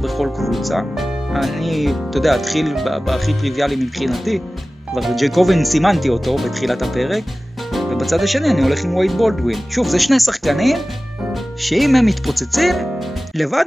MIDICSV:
0, 0, Header, 1, 5, 480
1, 0, Start_track
1, 0, Key_signature, -2, "major"
1, 0, Tempo, 451128
1, 549, Time_signature, 3, 2, 24, 8
1, 14168, End_track
2, 0, Start_track
2, 0, Title_t, "Grand piano"
2, 0, Program_c, 0, 0
2, 0, Note_on_c, 0, 62, 55
2, 70, Note_on_c, 0, 72, 77
2, 85, Note_on_c, 0, 67, 61
2, 92, Note_on_c, 0, 65, 63
2, 367, Note_off_c, 0, 62, 0
2, 400, Note_on_c, 0, 50, 69
2, 402, Note_on_c, 0, 55, 65
2, 413, Note_on_c, 0, 56, 64
2, 425, Note_on_c, 0, 60, 81
2, 993, Note_off_c, 0, 67, 0
2, 996, Note_off_c, 0, 65, 0
2, 1001, Note_off_c, 0, 50, 0
2, 1002, Note_off_c, 0, 55, 0
2, 1008, Note_off_c, 0, 56, 0
2, 1014, Note_off_c, 0, 60, 0
2, 1032, Note_on_c, 0, 74, 101
2, 1047, Note_on_c, 0, 65, 69
2, 1048, Note_on_c, 0, 68, 69
2, 1057, Note_off_c, 0, 72, 0
2, 1367, Note_on_c, 0, 53, 61
2, 1369, Note_on_c, 0, 50, 58
2, 1378, Note_on_c, 0, 56, 60
2, 1384, Note_on_c, 0, 60, 71
2, 1788, Note_off_c, 0, 74, 0
2, 1795, Note_off_c, 0, 65, 0
2, 1796, Note_off_c, 0, 68, 0
2, 1954, Note_off_c, 0, 53, 0
2, 1965, Note_off_c, 0, 50, 0
2, 1969, Note_off_c, 0, 56, 0
2, 1970, Note_on_c, 0, 53, 65
2, 1972, Note_off_c, 0, 60, 0
2, 1976, Note_on_c, 0, 55, 64
2, 1984, Note_on_c, 0, 58, 61
2, 1998, Note_on_c, 0, 60, 74
2, 2299, Note_on_c, 0, 72, 73
2, 2450, Note_off_c, 0, 72, 0
2, 2454, Note_on_c, 0, 74, 91
2, 2481, Note_on_c, 0, 65, 59
2, 2491, Note_on_c, 0, 67, 68
2, 2905, Note_off_c, 0, 74, 0
2, 2929, Note_on_c, 0, 75, 100
2, 3003, Note_off_c, 0, 75, 0
2, 3232, Note_off_c, 0, 65, 0
2, 3237, Note_off_c, 0, 67, 0
2, 3256, Note_on_c, 0, 72, 89
2, 3289, Note_on_c, 0, 63, 55
2, 3300, Note_on_c, 0, 66, 57
2, 3321, Note_off_c, 0, 53, 0
2, 3325, Note_off_c, 0, 55, 0
2, 3329, Note_off_c, 0, 58, 0
2, 3336, Note_off_c, 0, 60, 0
2, 3856, Note_off_c, 0, 72, 0
2, 3873, Note_off_c, 0, 63, 0
2, 3878, Note_off_c, 0, 66, 0
2, 4209, Note_on_c, 0, 53, 60
2, 4221, Note_on_c, 0, 54, 50
2, 4225, Note_on_c, 0, 58, 46
2, 4235, Note_on_c, 0, 60, 68
2, 4824, Note_off_c, 0, 53, 0
2, 4829, Note_off_c, 0, 54, 0
2, 4832, Note_off_c, 0, 58, 0
2, 4837, Note_off_c, 0, 60, 0
2, 5188, Note_on_c, 0, 79, 88
2, 5334, Note_off_c, 0, 79, 0
2, 5363, Note_on_c, 0, 77, 94
2, 5369, Note_on_c, 0, 70, 68
2, 5369, Note_on_c, 0, 74, 72
2, 5659, Note_on_c, 0, 53, 59
2, 5668, Note_on_c, 0, 55, 57
2, 5675, Note_on_c, 0, 58, 52
2, 5684, Note_on_c, 0, 62, 72
2, 5800, Note_off_c, 0, 77, 0
2, 5827, Note_off_c, 0, 70, 0
2, 5833, Note_off_c, 0, 74, 0
2, 5840, Note_on_c, 0, 65, 58
2, 5843, Note_on_c, 0, 70, 60
2, 5849, Note_on_c, 0, 74, 84
2, 6269, Note_off_c, 0, 53, 0
2, 6273, Note_off_c, 0, 55, 0
2, 6277, Note_off_c, 0, 58, 0
2, 6279, Note_off_c, 0, 65, 0
2, 6280, Note_off_c, 0, 70, 0
2, 6281, Note_off_c, 0, 62, 0
2, 6329, Note_on_c, 0, 63, 52
2, 6330, Note_off_c, 0, 74, 0
2, 6331, Note_on_c, 0, 69, 54
2, 6342, Note_on_c, 0, 72, 68
2, 6767, Note_off_c, 0, 63, 0
2, 6769, Note_on_c, 0, 54, 62
2, 6772, Note_on_c, 0, 57, 54
2, 6778, Note_on_c, 0, 60, 57
2, 6783, Note_on_c, 0, 63, 76
2, 7234, Note_off_c, 0, 57, 0
2, 7235, Note_off_c, 0, 69, 0
2, 7238, Note_off_c, 0, 54, 0
2, 7241, Note_off_c, 0, 72, 0
2, 7245, Note_off_c, 0, 60, 0
2, 7248, Note_off_c, 0, 63, 0
2, 7250, Note_on_c, 0, 57, 60
2, 7254, Note_on_c, 0, 54, 63
2, 7266, Note_on_c, 0, 60, 52
2, 7266, Note_on_c, 0, 63, 74
2, 7547, Note_off_c, 0, 57, 0
2, 7549, Note_off_c, 0, 54, 0
2, 7555, Note_off_c, 0, 60, 0
2, 7555, Note_off_c, 0, 63, 0
2, 8075, Note_on_c, 0, 70, 84
2, 8206, Note_on_c, 0, 55, 72
2, 8211, Note_on_c, 0, 53, 76
2, 8218, Note_off_c, 0, 70, 0
2, 8219, Note_on_c, 0, 60, 67
2, 8225, Note_on_c, 0, 62, 80
2, 8238, Note_on_c, 0, 67, 61
2, 8243, Note_on_c, 0, 65, 69
2, 8249, Note_on_c, 0, 72, 94
2, 8505, Note_off_c, 0, 55, 0
2, 8507, Note_off_c, 0, 53, 0
2, 8511, Note_off_c, 0, 60, 0
2, 8515, Note_off_c, 0, 62, 0
2, 8684, Note_off_c, 0, 72, 0
2, 8713, Note_on_c, 0, 74, 97
2, 8991, Note_off_c, 0, 67, 0
2, 8993, Note_off_c, 0, 65, 0
2, 9001, Note_on_c, 0, 72, 83
2, 9009, Note_off_c, 0, 74, 0
2, 9017, Note_on_c, 0, 53, 64
2, 9025, Note_on_c, 0, 55, 64
2, 9028, Note_on_c, 0, 60, 63
2, 9028, Note_on_c, 0, 62, 78
2, 9164, Note_off_c, 0, 53, 0
2, 9167, Note_off_c, 0, 62, 0
2, 9168, Note_off_c, 0, 55, 0
2, 9170, Note_off_c, 0, 60, 0
2, 9170, Note_on_c, 0, 70, 80
2, 9177, Note_off_c, 0, 72, 0
2, 9183, Note_on_c, 0, 62, 59
2, 9186, Note_on_c, 0, 67, 54
2, 9645, Note_off_c, 0, 62, 0
2, 9646, Note_on_c, 0, 53, 60
2, 9655, Note_on_c, 0, 55, 63
2, 9657, Note_on_c, 0, 60, 57
2, 9661, Note_on_c, 0, 62, 64
2, 9946, Note_off_c, 0, 53, 0
2, 9950, Note_off_c, 0, 55, 0
2, 9951, Note_off_c, 0, 60, 0
2, 9953, Note_off_c, 0, 62, 0
2, 10418, Note_off_c, 0, 70, 0
2, 10426, Note_off_c, 0, 67, 0
2, 10463, Note_on_c, 0, 46, 72
2, 10470, Note_on_c, 0, 53, 64
2, 10473, Note_on_c, 0, 55, 62
2, 10475, Note_on_c, 0, 60, 64
2, 10475, Note_on_c, 0, 62, 78
2, 10608, Note_off_c, 0, 46, 0
2, 10611, Note_off_c, 0, 53, 0
2, 10613, Note_off_c, 0, 55, 0
2, 10614, Note_off_c, 0, 60, 0
2, 10614, Note_off_c, 0, 62, 0
2, 11093, Note_on_c, 0, 53, 71
2, 11101, Note_on_c, 0, 60, 66
2, 11106, Note_on_c, 0, 55, 61
2, 11107, Note_on_c, 0, 62, 72
2, 11151, Note_on_c, 0, 73, 81
2, 11390, Note_off_c, 0, 53, 0
2, 11394, Note_off_c, 0, 60, 0
2, 11396, Note_off_c, 0, 55, 0
2, 11397, Note_off_c, 0, 62, 0
2, 11429, Note_on_c, 0, 74, 87
2, 11442, Note_off_c, 0, 73, 0
2, 11900, Note_on_c, 0, 55, 62
2, 11900, Note_on_c, 0, 56, 55
2, 11914, Note_on_c, 0, 60, 64
2, 11920, Note_on_c, 0, 65, 69
2, 12025, Note_off_c, 0, 74, 0
2, 12047, Note_off_c, 0, 55, 0
2, 12047, Note_off_c, 0, 56, 0
2, 12054, Note_off_c, 0, 60, 0
2, 12057, Note_off_c, 0, 65, 0
2, 12089, Note_on_c, 0, 70, 69
2, 12526, Note_off_c, 0, 70, 0
2, 12598, Note_on_c, 0, 70, 75
2, 13333, Note_off_c, 0, 70, 0
2, 13339, Note_on_c, 0, 55, 82
2, 13345, Note_on_c, 0, 58, 70
2, 13353, Note_on_c, 0, 60, 74
2, 13356, Note_on_c, 0, 65, 89
2, 13379, Note_on_c, 0, 73, 78
2, 13519, Note_off_c, 0, 73, 0
2, 13552, Note_on_c, 0, 75, 77
2, 13952, Note_off_c, 0, 55, 0
2, 13955, Note_off_c, 0, 58, 0
2, 13959, Note_off_c, 0, 60, 0
2, 13961, Note_off_c, 0, 65, 0
2, 14168, Note_off_c, 0, 75, 0
2, 14168, End_track
3, 0, Start_track
3, 0, Title_t, "Upright bass"
3, 0, Program_c, 1, 32
3, 73, Note_on_c, 1, 33, 77
3, 536, Note_off_c, 1, 33, 0
3, 546, Note_on_c, 1, 34, 82
3, 1012, Note_off_c, 1, 34, 0
3, 1031, Note_on_c, 1, 36, 91
3, 1494, Note_off_c, 1, 36, 0
3, 1506, Note_on_c, 1, 34, 81
3, 1971, Note_off_c, 1, 34, 0
3, 1978, Note_on_c, 1, 39, 92
3, 2281, Note_off_c, 1, 39, 0
3, 2457, Note_on_c, 1, 41, 90
3, 2760, Note_off_c, 1, 41, 0
3, 2942, Note_on_c, 1, 43, 83
3, 3408, Note_off_c, 1, 43, 0
3, 3424, Note_on_c, 1, 44, 91
3, 3723, Note_off_c, 1, 44, 0
3, 3901, Note_on_c, 1, 39, 88
3, 4368, Note_off_c, 1, 39, 0
3, 4382, Note_on_c, 1, 41, 88
3, 4682, Note_off_c, 1, 41, 0
3, 4857, Note_on_c, 1, 38, 87
3, 5326, Note_off_c, 1, 38, 0
3, 5332, Note_on_c, 1, 34, 92
3, 5803, Note_off_c, 1, 34, 0
3, 5813, Note_on_c, 1, 31, 87
3, 6283, Note_off_c, 1, 31, 0
3, 6292, Note_on_c, 1, 29, 85
3, 6763, Note_off_c, 1, 29, 0
3, 6771, Note_on_c, 1, 33, 87
3, 7076, Note_off_c, 1, 33, 0
3, 7251, Note_on_c, 1, 35, 81
3, 7723, Note_off_c, 1, 35, 0
3, 7734, Note_on_c, 1, 34, 86
3, 8205, Note_off_c, 1, 34, 0
3, 8211, Note_on_c, 1, 41, 90
3, 8683, Note_off_c, 1, 41, 0
3, 8695, Note_on_c, 1, 43, 92
3, 9165, Note_off_c, 1, 43, 0
3, 9174, Note_on_c, 1, 41, 98
3, 9645, Note_off_c, 1, 41, 0
3, 9655, Note_on_c, 1, 39, 94
3, 10126, Note_off_c, 1, 39, 0
3, 10138, Note_on_c, 1, 38, 87
3, 10607, Note_off_c, 1, 38, 0
3, 10618, Note_on_c, 1, 34, 84
3, 10921, Note_off_c, 1, 34, 0
3, 11099, Note_on_c, 1, 31, 87
3, 11569, Note_off_c, 1, 31, 0
3, 11578, Note_on_c, 1, 33, 91
3, 12048, Note_off_c, 1, 33, 0
3, 12070, Note_on_c, 1, 34, 88
3, 12535, Note_off_c, 1, 34, 0
3, 12546, Note_on_c, 1, 36, 87
3, 13013, Note_off_c, 1, 36, 0
3, 13036, Note_on_c, 1, 38, 77
3, 13498, Note_off_c, 1, 38, 0
3, 13516, Note_on_c, 1, 39, 93
3, 13979, Note_off_c, 1, 39, 0
3, 13994, Note_on_c, 1, 41, 89
3, 14168, Note_off_c, 1, 41, 0
3, 14168, End_track
4, 0, Start_track
4, 0, Title_t, "Muted upright bass strokes"
4, 2305, Note_on_c, 9, 29, 36
4, 2411, Note_off_c, 9, 29, 0
4, 2785, Note_on_c, 9, 29, 33
4, 2891, Note_off_c, 9, 29, 0
4, 3746, Note_on_c, 9, 29, 43
4, 3853, Note_off_c, 9, 29, 0
4, 4700, Note_on_c, 9, 29, 42
4, 4807, Note_off_c, 9, 29, 0
4, 7098, Note_on_c, 9, 29, 37
4, 7204, Note_off_c, 9, 29, 0
4, 10944, Note_on_c, 9, 29, 40
4, 11051, Note_off_c, 9, 29, 0
4, 14168, End_track
5, 0, Start_track
5, 0, Title_t, "Drums"
5, 79, Note_on_c, 9, 36, 20
5, 81, Note_on_c, 9, 38, 40
5, 186, Note_off_c, 9, 36, 0
5, 187, Note_off_c, 9, 38, 0
5, 554, Note_on_c, 9, 25, 44
5, 554, Note_on_c, 9, 36, 19
5, 554, Note_on_c, 9, 38, 34
5, 660, Note_off_c, 9, 36, 0
5, 661, Note_off_c, 9, 38, 0
5, 1032, Note_on_c, 9, 36, 18
5, 1036, Note_on_c, 9, 38, 40
5, 1138, Note_off_c, 9, 36, 0
5, 1143, Note_off_c, 9, 38, 0
5, 1507, Note_on_c, 9, 36, 19
5, 1508, Note_on_c, 9, 38, 60
5, 1510, Note_on_c, 9, 44, 55
5, 1614, Note_off_c, 9, 36, 0
5, 1615, Note_off_c, 9, 38, 0
5, 1617, Note_off_c, 9, 44, 0
5, 1825, Note_on_c, 9, 38, 34
5, 1931, Note_off_c, 9, 38, 0
5, 1984, Note_off_c, 9, 25, 0
5, 1984, Note_on_c, 9, 25, 42
5, 1984, Note_on_c, 9, 36, 22
5, 1984, Note_on_c, 9, 38, 38
5, 2090, Note_off_c, 9, 36, 0
5, 2090, Note_off_c, 9, 38, 0
5, 2306, Note_on_c, 9, 36, 54
5, 2413, Note_off_c, 9, 36, 0
5, 2462, Note_on_c, 9, 38, 57
5, 2463, Note_on_c, 9, 36, 19
5, 2464, Note_on_c, 9, 44, 49
5, 2568, Note_off_c, 9, 38, 0
5, 2569, Note_off_c, 9, 36, 0
5, 2571, Note_off_c, 9, 44, 0
5, 2943, Note_on_c, 9, 36, 21
5, 2945, Note_on_c, 9, 38, 43
5, 3050, Note_off_c, 9, 36, 0
5, 3051, Note_off_c, 9, 38, 0
5, 3266, Note_on_c, 9, 36, 82
5, 3267, Note_on_c, 9, 51, 73
5, 3372, Note_off_c, 9, 36, 0
5, 3374, Note_off_c, 9, 51, 0
5, 3425, Note_off_c, 9, 25, 0
5, 3425, Note_on_c, 9, 25, 44
5, 3905, Note_on_c, 9, 36, 19
5, 3908, Note_on_c, 9, 38, 40
5, 4011, Note_off_c, 9, 36, 0
5, 4014, Note_off_c, 9, 38, 0
5, 4384, Note_on_c, 9, 36, 26
5, 4390, Note_on_c, 9, 38, 59
5, 4392, Note_on_c, 9, 44, 56
5, 4490, Note_off_c, 9, 36, 0
5, 4497, Note_off_c, 9, 38, 0
5, 4499, Note_off_c, 9, 44, 0
5, 4861, Note_on_c, 9, 36, 20
5, 4862, Note_off_c, 9, 25, 0
5, 4862, Note_on_c, 9, 25, 45
5, 4862, Note_on_c, 9, 38, 42
5, 4968, Note_off_c, 9, 36, 0
5, 4969, Note_off_c, 9, 38, 0
5, 5332, Note_on_c, 9, 38, 60
5, 5334, Note_on_c, 9, 44, 49
5, 5337, Note_on_c, 9, 36, 19
5, 5438, Note_off_c, 9, 38, 0
5, 5440, Note_off_c, 9, 44, 0
5, 5444, Note_off_c, 9, 36, 0
5, 5660, Note_on_c, 9, 38, 35
5, 5766, Note_off_c, 9, 38, 0
5, 5817, Note_on_c, 9, 36, 18
5, 5819, Note_on_c, 9, 38, 46
5, 5924, Note_off_c, 9, 36, 0
5, 5926, Note_off_c, 9, 38, 0
5, 6297, Note_on_c, 9, 36, 22
5, 6299, Note_off_c, 9, 25, 0
5, 6299, Note_on_c, 9, 25, 47
5, 6299, Note_on_c, 9, 38, 41
5, 6404, Note_off_c, 9, 36, 0
5, 6405, Note_off_c, 9, 38, 0
5, 6625, Note_on_c, 9, 38, 46
5, 6732, Note_off_c, 9, 38, 0
5, 6776, Note_on_c, 9, 38, 55
5, 6777, Note_on_c, 9, 36, 19
5, 6778, Note_on_c, 9, 44, 47
5, 6883, Note_off_c, 9, 36, 0
5, 6883, Note_off_c, 9, 38, 0
5, 6885, Note_off_c, 9, 44, 0
5, 7091, Note_on_c, 9, 38, 36
5, 7198, Note_off_c, 9, 38, 0
5, 7256, Note_on_c, 9, 36, 24
5, 7260, Note_on_c, 9, 38, 54
5, 7262, Note_on_c, 9, 44, 55
5, 7363, Note_off_c, 9, 36, 0
5, 7366, Note_off_c, 9, 38, 0
5, 7368, Note_off_c, 9, 44, 0
5, 7581, Note_on_c, 9, 38, 36
5, 7687, Note_off_c, 9, 38, 0
5, 7734, Note_off_c, 9, 25, 0
5, 7734, Note_on_c, 9, 25, 46
5, 7734, Note_on_c, 9, 38, 42
5, 7735, Note_on_c, 9, 36, 23
5, 7840, Note_off_c, 9, 38, 0
5, 7842, Note_off_c, 9, 36, 0
5, 8058, Note_on_c, 9, 38, 49
5, 8164, Note_off_c, 9, 38, 0
5, 8216, Note_on_c, 9, 36, 21
5, 8217, Note_on_c, 9, 38, 58
5, 8220, Note_on_c, 9, 44, 56
5, 8322, Note_off_c, 9, 36, 0
5, 8324, Note_off_c, 9, 38, 0
5, 8326, Note_off_c, 9, 44, 0
5, 8541, Note_on_c, 9, 38, 39
5, 8647, Note_off_c, 9, 38, 0
5, 8697, Note_on_c, 9, 38, 42
5, 8698, Note_on_c, 9, 36, 19
5, 8803, Note_off_c, 9, 38, 0
5, 8804, Note_off_c, 9, 36, 0
5, 9178, Note_on_c, 9, 36, 16
5, 9180, Note_off_c, 9, 25, 0
5, 9180, Note_on_c, 9, 25, 46
5, 9180, Note_on_c, 9, 38, 41
5, 9285, Note_off_c, 9, 36, 0
5, 9287, Note_off_c, 9, 38, 0
5, 9655, Note_on_c, 9, 38, 39
5, 9657, Note_on_c, 9, 36, 15
5, 9762, Note_off_c, 9, 38, 0
5, 9764, Note_off_c, 9, 36, 0
5, 9981, Note_on_c, 9, 36, 58
5, 10087, Note_off_c, 9, 36, 0
5, 10137, Note_on_c, 9, 38, 64
5, 10138, Note_on_c, 9, 36, 19
5, 10139, Note_on_c, 9, 44, 66
5, 10244, Note_off_c, 9, 36, 0
5, 10244, Note_off_c, 9, 38, 0
5, 10246, Note_off_c, 9, 44, 0
5, 10460, Note_on_c, 9, 38, 39
5, 10566, Note_off_c, 9, 38, 0
5, 10619, Note_on_c, 9, 36, 23
5, 10622, Note_off_c, 9, 25, 0
5, 10622, Note_on_c, 9, 25, 49
5, 10622, Note_on_c, 9, 38, 36
5, 10725, Note_off_c, 9, 36, 0
5, 10728, Note_off_c, 9, 38, 0
5, 11103, Note_on_c, 9, 36, 20
5, 11108, Note_on_c, 9, 38, 52
5, 11110, Note_on_c, 9, 44, 46
5, 11210, Note_off_c, 9, 36, 0
5, 11214, Note_off_c, 9, 38, 0
5, 11217, Note_off_c, 9, 44, 0
5, 11428, Note_on_c, 9, 38, 38
5, 11534, Note_off_c, 9, 38, 0
5, 11585, Note_on_c, 9, 36, 26
5, 11587, Note_on_c, 9, 38, 44
5, 11691, Note_off_c, 9, 36, 0
5, 11694, Note_off_c, 9, 38, 0
5, 12070, Note_on_c, 9, 36, 20
5, 12077, Note_off_c, 9, 25, 0
5, 12077, Note_on_c, 9, 25, 38
5, 12077, Note_on_c, 9, 38, 38
5, 12176, Note_off_c, 9, 36, 0
5, 12183, Note_off_c, 9, 38, 0
5, 12548, Note_on_c, 9, 38, 57
5, 12550, Note_on_c, 9, 44, 64
5, 12552, Note_on_c, 9, 36, 20
5, 12655, Note_off_c, 9, 38, 0
5, 12657, Note_off_c, 9, 44, 0
5, 12658, Note_off_c, 9, 36, 0
5, 12877, Note_on_c, 9, 38, 38
5, 12983, Note_off_c, 9, 38, 0
5, 13034, Note_on_c, 9, 36, 20
5, 13034, Note_on_c, 9, 38, 53
5, 13036, Note_on_c, 9, 44, 58
5, 13140, Note_off_c, 9, 38, 0
5, 13141, Note_off_c, 9, 36, 0
5, 13142, Note_off_c, 9, 44, 0
5, 13359, Note_on_c, 9, 38, 43
5, 13466, Note_off_c, 9, 38, 0
5, 13514, Note_off_c, 9, 25, 0
5, 13514, Note_on_c, 9, 25, 42
5, 13514, Note_on_c, 9, 38, 34
5, 13516, Note_on_c, 9, 36, 19
5, 13620, Note_off_c, 9, 38, 0
5, 13623, Note_off_c, 9, 36, 0
5, 13840, Note_on_c, 9, 38, 36
5, 13946, Note_off_c, 9, 38, 0
5, 13998, Note_on_c, 9, 36, 22
5, 14000, Note_on_c, 9, 38, 52
5, 14002, Note_on_c, 9, 44, 52
5, 14105, Note_off_c, 9, 36, 0
5, 14106, Note_off_c, 9, 38, 0
5, 14108, Note_off_c, 9, 44, 0
5, 14168, Note_off_c, 9, 25, 0
5, 14168, End_track
0, 0, End_of_file